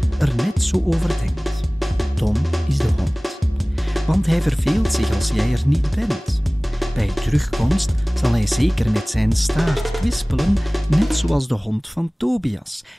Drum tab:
HH |x-x-x-x-x-x-x-x-|x-x-o-x-xxx-x-xx|x-x-x-x-x-x-x-x-|x-x-o-xxxxx-x-x-|
SD |-o-oo-----ooo--o|o---o-o---ooo--o|-o-oo-----ooo---|oo--o-ooooooo---|
BD |o-o---o-o-----o-|--o--o--o-------|o-o---o-o-----o-|---o-o----------|

HH |x-x-x-x-x-x-x-x-|x-x-o-x-xxx-x-xx|x-x-x---x-xxxxxx|x-x-o-x-xxxxx-x-|
SD |-o-oo-----ooo--o|o---o-o---ooo--o|-o-oo-----oooooo|-o--o-ooo-ooo---|
BD |o-o---o-o-----o-|--o--o--o-------|o-o-----o-------|o--o-o----------|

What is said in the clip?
er net zo over denkt. Tom is de hond. Want hij verveelt zich als jij er niet bent. Bij terugkomst zal hij zeker met zijn staart kwispelen, net zoals de hond van Tobias,